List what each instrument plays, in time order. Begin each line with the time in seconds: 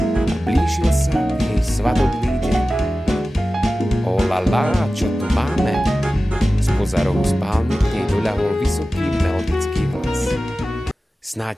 Already playing: grand piano E5
0.00 upright bass F#2, hollow-body jazz guitar F#3 A#3 E4 G#4, grand piano G#3 A#3 E4
0.14 saxophone section F#3 A#3 E4 G#4, kick
0.26 upright bass E2, hollow-body jazz guitar F#3 A#3 E4 G#4, kick, snare, hi-hat pedal, ride
0.46 grand piano G#3 A#3 E4 F#5
0.54 upright bass D#2, hollow-body jazz guitar F#3 A#3 E4 G#4, grand piano G#5, kick, ride
0.81 upright bass C#2, hollow-body jazz guitar F#3 A#3 E4 G#4, kick, snare, hi-hat pedal, ride
0.87 grand piano E5
1.01 ride
1.09 upright bass B1, hollow-body jazz guitar B2 A#3 D#4 F#4, grand piano A#3 C#4, kick, ride
1.14 grand piano D#4 F#5
1.29 grand piano D#5, ride
1.39 upright bass A#1, hollow-body jazz guitar B2 A#3 D#4 F#4, kick, snare, hi-hat pedal, ride
1.57 kick, ride
1.66 upright bass G#1, hollow-body jazz guitar B2 A#3 D#4 F#4, kick, ride
1.85 grand piano A#3 C#4 D#4 F#5
1.95 upright bass F#1, hollow-body jazz guitar B2 A#3 D#4 F#4, saxophone section F#3 B3 D#4 A#4, grand piano G#5, kick, snare, hi-hat pedal, ride
2.12 ride
2.23 upright bass E1, hollow-body jazz guitar E3 G#3 D4 F#4, kick, ride
2.28 grand piano E5
2.41 grand piano G#3 D4 F#4, snare
2.51 upright bass B1, hollow-body jazz guitar E3 G#3 D4 F#4, grand piano F#5, kick, snare, hi-hat pedal, ride
2.68 saxophone section F#3 D4 E4 G#4, grand piano E5, ride
2.79 upright bass E2, hollow-body jazz guitar E3 G#3 D4 F#4, kick, ride
3.06 upright bass D2, hollow-body jazz guitar E3 G#3 D4 F#4, saxophone section F#3 D4 E4 B4, grand piano G#3 D4 F#4, kick, snare, hi-hat pedal, ride
3.25 ride
3.34 upright bass F#2, hollow-body jazz guitar F#3 A#3 F4 G#4, grand piano F5, kick, ride
3.54 grand piano G#5
3.63 upright bass G#2, hollow-body jazz guitar F#3 A#3 F4 G#4, grand piano F5, kick, snare, hi-hat pedal, ride
3.80 grand piano G#3 A#3 F4, ride
3.91 upright bass A#2, hollow-body jazz guitar F#3 A#3 F4 G#4, kick, ride
4.17 upright bass F#2, hollow-body jazz guitar F#3 A#3 F4 G#4, saxophone section F#3 A#3 F4 G#4, kick, snare, hi-hat pedal, ride
4.36 ride
4.46 hollow-body jazz guitar A#2 G#3 B3 D4, upright bass A#2, grand piano G#3 B3 D4, kick, ride
4.64 saxophone section G#3 B3 D4 A#4
4.73 upright bass G#2, hollow-body jazz guitar A#2 G#3 B3 D4, kick, snare, hi-hat pedal, ride
5.01 upright bass F2, hollow-body jazz guitar A#2 G#3 B3 D4, grand piano G#3 B3 D4, kick, ride
5.20 saxophone section G#3 B3 D4 A#4
5.29 upright bass D2, hollow-body jazz guitar A#2 G#3 B3 D4, kick, snare, hi-hat pedal, ride
5.46 saxophone section F#3 C#4 F4 G#4, ride
5.56 upright bass D#2, hollow-body jazz guitar D#3 G#3 C#4 F#4, grand piano F#3 G#3 C#4 F4 F#5, kick, ride
5.67 upright bass C#2
5.74 upright bass A#1, grand piano G#5
5.85 upright bass C#2, hollow-body jazz guitar D#3 G#3 C#4 F#4, grand piano D#5, kick, snare, hi-hat pedal, ride
6.02 saxophone section F#3 C#4 F4 G#4, ride
6.13 upright bass F#1, hollow-body jazz guitar D#3 G#3 C#4 F#4, kick
6.30 saxophone section F#3 C#4 F4 G#4
6.40 upright bass G#1, hollow-body jazz guitar D#3 G#3 C#4 F#4, kick, snare, hi-hat pedal, ride
6.58 ride
6.67 upright bass A#1, hollow-body jazz guitar D#3 G#3 C#4, saxophone section F#3 C#4 F4 G#4, kick, ride
6.72 hollow-body jazz guitar F#4
6.96 upright bass C#2, hollow-body jazz guitar D#3 G#3 C#4 F#4, kick, snare, hi-hat pedal, ride
7.14 grand piano F#3 G#3 C#4 F4
7.24 upright bass F#2, hollow-body jazz guitar D#3 G#3 C#4 F#4, kick, ride
7.52 upright bass D#2, hollow-body jazz guitar D#3 G#3 C#4 F#4, hi-hat pedal
7.68 saxophone section D#2 F#3 C#4 F4 G#4, snare
7.80 upright bass A#2, hollow-body jazz guitar D#3 G#3 C#4 F#4, saxophone section G#4, kick, crash
7.98 grand piano A#3 C#4 F4 F#4 G#4
8.07 upright bass F#2, hollow-body jazz guitar D#3 G#3 C#4 F#4, kick, hi-hat pedal, ride
8.12 saxophone section A#4
8.25 muted upright bass stroke, ride
8.36 upright bass F2, hollow-body jazz guitar D#3 G#3 C#4 F#4, saxophone section G#4, kick
8.63 upright bass D#2, hollow-body jazz guitar D#3 G#3 C#4 F#4, grand piano A#3 C#4 F4 F#4 G#4, kick, hi-hat pedal, ride
8.82 ride
8.92 upright bass F#2, hollow-body jazz guitar F#3 A#3 E4 G#4, kick, ride
8.96 saxophone section E4
9.02 upright bass E2, snare
9.11 upright bass C#2, snare
9.20 upright bass E2, hollow-body jazz guitar F#3 A#3 E4 G#4, kick, hi-hat pedal, ride
9.37 snare
9.46 upright bass D#2, hollow-body jazz guitar F#3 A#3 E4 G#4, kick, ride
9.52 saxophone section F#4
9.75 upright bass C#2, hollow-body jazz guitar F#3 A#3 E4 G#4, kick, hi-hat pedal, ride
9.93 grand piano B3 C#4 D#4 F#4 A#4, muted upright bass stroke
10.03 upright bass B1, hollow-body jazz guitar B2 A#3 D#4 F#4, saxophone section A#4, kick, ride
10.21 snare
10.26 saxophone section B4, hi-hat pedal, ride
10.31 upright bass A1, hollow-body jazz guitar B2 A#3 D#4 F#4, kick
10.36 saxophone section A#4
10.48 ride
10.58 upright bass A#1, hollow-body jazz guitar B2 A#3 D#4 F#4, kick, ride
10.63 saxophone section F#4
10.86 upright bass B1, hollow-body jazz guitar B2 A#3 D#4 F#4, kick, hi-hat pedal, ride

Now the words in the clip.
a blížil sa jej svadobný deň. O la la, čo tu máme? Spoza rohu spálne k nej doľahol vysoký melodický hlas. Snáď